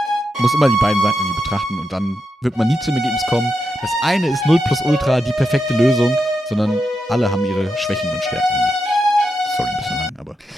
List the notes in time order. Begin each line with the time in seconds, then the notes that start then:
0.05 G#5
0.37 C#6
2.56 F#5
3.82 A#5
4.29 G#5
4.44 F#5
4.92 C#5
5.08 D#5
6.69 B4
7.65 D#5
8.27 F#5
8.90 G#5
9.23 F#5
9.84 F#5